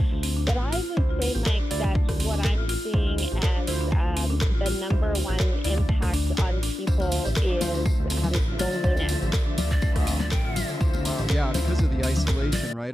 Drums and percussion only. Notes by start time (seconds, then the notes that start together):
0.23 open hi-hat
0.48 kick, cross-stick, clap
0.73 open hi-hat
0.97 kick
1.22 open hi-hat
1.46 kick, cross-stick, clap
1.71 open hi-hat
1.84 kick
1.95 kick
2.09 kick, cross-stick, open hi-hat
2.20 open hi-hat
2.44 kick, cross-stick, clap
2.69 open hi-hat
2.94 kick
3.18 open hi-hat
3.43 kick, cross-stick, clap
3.67 open hi-hat
3.92 kick
4.17 open hi-hat
4.41 kick, cross-stick, clap
4.66 open hi-hat
4.91 kick
5.15 open hi-hat
5.40 kick, cross-stick, clap
5.64 open hi-hat
5.78 kick
5.89 kick
6.02 kick, cross-stick, open hi-hat
6.14 open hi-hat
6.38 kick, cross-stick, clap
6.63 open hi-hat
6.87 kick, tambourine
7.00 tambourine, muted conga
7.12 open hi-hat, tambourine, high conga
7.25 tambourine
7.36 kick, cross-stick, clap, tambourine, muted conga
7.61 open hi-hat, tambourine, high conga, low conga
7.74 tambourine, muted conga
7.85 kick, tambourine, high conga
8.10 open hi-hat, tambourine, muted conga, high conga
8.24 tambourine, low conga
8.34 kick, cross-stick, clap, tambourine
8.59 open hi-hat, tambourine, muted conga, high conga, low conga
8.72 tambourine
8.84 kick, tambourine
8.97 tambourine, muted conga
9.09 open hi-hat, tambourine, high conga
9.22 tambourine
9.33 kick, cross-stick, clap, tambourine, muted conga
9.58 open hi-hat, tambourine, high conga, low conga
9.71 kick, tambourine, muted conga
9.82 kick, tambourine, high conga
9.96 kick, cross-stick, open hi-hat
10.07 open hi-hat, tambourine, muted conga
10.20 tambourine, high conga, low conga
10.31 kick, cross-stick, clap, tambourine, low conga
10.56 open hi-hat, tambourine, muted conga, high conga, low conga
10.69 tambourine
10.81 kick, tambourine
10.93 tambourine, muted conga
11.05 open hi-hat, tambourine, high conga
11.18 tambourine
11.30 kick, cross-stick, clap, tambourine, muted conga
11.54 open hi-hat, tambourine, high conga, low conga
11.68 tambourine, muted conga
11.79 kick, tambourine, high conga
12.03 open hi-hat, tambourine, muted conga, high conga
12.16 tambourine, low conga
12.28 kick, cross-stick, clap, tambourine
12.52 open hi-hat, tambourine, muted conga, high conga, low conga
12.66 tambourine